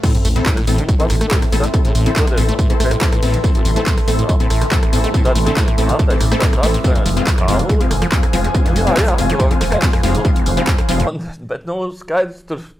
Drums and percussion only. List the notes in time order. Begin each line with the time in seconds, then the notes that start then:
0.03 kick, closed hi-hat, crash, tambourine
0.15 closed hi-hat
0.25 open hi-hat, tambourine
0.36 snare, closed hi-hat
0.46 kick, snare, clap, closed hi-hat, tambourine
0.57 cross-stick, closed hi-hat
0.67 open hi-hat, tambourine
0.78 closed hi-hat
0.89 kick, closed hi-hat, tambourine
1.00 closed hi-hat
1.10 cross-stick, open hi-hat, tambourine
1.21 cross-stick, snare, closed hi-hat
1.31 kick, snare, clap, closed hi-hat, tambourine
1.42 cross-stick, closed hi-hat
1.52 open hi-hat, tambourine
1.64 snare, closed hi-hat
1.74 kick, closed hi-hat, tambourine
1.85 snare, closed hi-hat
1.95 open hi-hat, tambourine
2.06 snare, closed hi-hat
2.16 kick, snare, clap, closed hi-hat, tambourine
2.27 cross-stick, closed hi-hat
2.37 open hi-hat, tambourine
2.49 closed hi-hat
2.59 kick, closed hi-hat, tambourine
2.70 closed hi-hat
2.80 cross-stick, open hi-hat, tambourine
2.91 cross-stick, closed hi-hat
3.01 kick, snare, clap, closed hi-hat, tambourine
3.12 cross-stick, closed hi-hat
3.23 open hi-hat
3.34 closed hi-hat
3.44 kick, closed hi-hat, tambourine
3.55 closed hi-hat
3.65 open hi-hat, tambourine
3.76 snare, closed hi-hat
3.86 kick, snare, clap, closed hi-hat, tambourine
3.98 cross-stick, closed hi-hat
4.08 open hi-hat, tambourine
4.19 closed hi-hat
4.29 kick, closed hi-hat, tambourine
4.40 closed hi-hat
4.50 cross-stick, open hi-hat, tambourine
4.61 cross-stick, snare, closed hi-hat
4.72 kick, snare, clap, closed hi-hat, tambourine
4.83 cross-stick, closed hi-hat
4.93 open hi-hat, tambourine
5.04 snare, closed hi-hat
5.14 kick, closed hi-hat, tambourine
5.25 snare, closed hi-hat
5.35 open hi-hat, tambourine
5.47 snare, closed hi-hat
5.57 kick, snare, clap, closed hi-hat, tambourine
5.68 cross-stick, closed hi-hat
5.78 open hi-hat, tambourine
5.89 closed hi-hat
5.99 kick, closed hi-hat, tambourine
6.10 closed hi-hat
6.21 cross-stick, open hi-hat, tambourine
6.32 cross-stick, closed hi-hat
6.42 kick, snare, clap, closed hi-hat, tambourine
6.53 cross-stick, closed hi-hat
6.63 open hi-hat
6.74 closed hi-hat
6.84 kick, closed hi-hat, tambourine
6.95 closed hi-hat
7.06 open hi-hat, tambourine
7.17 snare, closed hi-hat
7.27 kick, snare, clap, closed hi-hat, tambourine
7.38 cross-stick, closed hi-hat
7.48 open hi-hat, tambourine
7.59 closed hi-hat
7.69 kick, closed hi-hat, tambourine
7.81 closed hi-hat
7.91 cross-stick, open hi-hat, tambourine
8.02 cross-stick, snare, closed hi-hat
8.12 kick, snare, clap, closed hi-hat, tambourine
8.23 cross-stick, closed hi-hat
8.33 open hi-hat, tambourine
8.44 snare, closed hi-hat
8.54 kick, closed hi-hat, tambourine
8.66 snare, closed hi-hat
8.76 open hi-hat, tambourine
8.87 snare, closed hi-hat
8.97 kick, snare, clap, closed hi-hat, tambourine
9.08 cross-stick, closed hi-hat
9.18 open hi-hat, tambourine
9.30 closed hi-hat
9.40 kick, closed hi-hat, tambourine
9.51 closed hi-hat
9.61 cross-stick, open hi-hat, tambourine
9.72 cross-stick, closed hi-hat
9.82 kick, snare, clap, closed hi-hat, tambourine
9.93 cross-stick, closed hi-hat
10.03 open hi-hat
10.15 closed hi-hat
10.25 kick, closed hi-hat, tambourine
10.36 closed hi-hat
10.46 open hi-hat, tambourine
10.57 snare, closed hi-hat
10.67 kick, snare, clap, closed hi-hat, tambourine
10.78 cross-stick, closed hi-hat
10.89 open hi-hat, tambourine
11.00 closed hi-hat